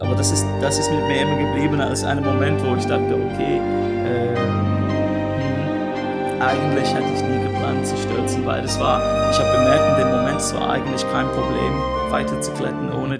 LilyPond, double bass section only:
\new Staff \with { instrumentName = "Double bass section" } { \clef bass \time 4/4 \key g \minor \tempo 4 = 55 g,,4 g,,4 g,,4 g,,4 | g,,4 g,,4 g,,4 g,,4 | g,,4 g,,4 c,4 d,4 | }